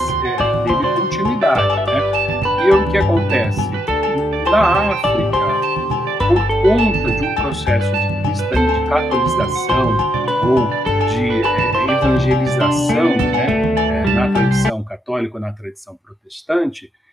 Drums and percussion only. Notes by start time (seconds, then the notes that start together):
0.10 low conga
0.38 low agogo
0.54 high conga
0.67 low agogo
0.83 low conga
1.12 high conga
1.25 low conga, low agogo
1.70 low agogo
2.13 low agogo
2.28 high conga
2.42 low conga
2.71 high conga, low agogo
2.86 high conga
3.01 low agogo
3.15 low conga
3.44 high conga
3.57 high conga, low conga, low agogo
4.03 low agogo
4.46 low agogo
4.60 high conga
4.73 low conga
5.04 low agogo
5.19 high conga
5.34 low agogo
5.47 low conga
5.76 high conga
5.90 low conga, low agogo
6.36 low agogo
6.78 low agogo
6.94 high conga
7.08 low conga
7.36 low agogo
7.52 high conga
7.67 low agogo
8.09 high conga
8.24 low conga, low agogo
8.69 low agogo
9.11 low agogo
9.26 high conga
9.40 low conga
9.69 low agogo
9.84 high conga
9.99 low agogo
10.14 low conga
10.43 high conga
10.57 low conga, low agogo
11.01 low agogo
11.44 low agogo
11.58 high conga
11.73 low conga
12.02 high conga, low agogo
12.17 high conga
12.31 low agogo
12.46 low conga
12.76 high conga
12.89 low conga, low agogo
13.19 low conga
13.34 low agogo
13.48 low conga
13.64 high conga
13.77 low agogo
14.07 low conga
14.35 low agogo
14.65 low agogo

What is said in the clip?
é, teve continuidade. Né? E o que acontece? Na África, por conta de um processo de, cristan... de catolização ou de é, evangelização né, é, na tradição católica ou na tradição protestante,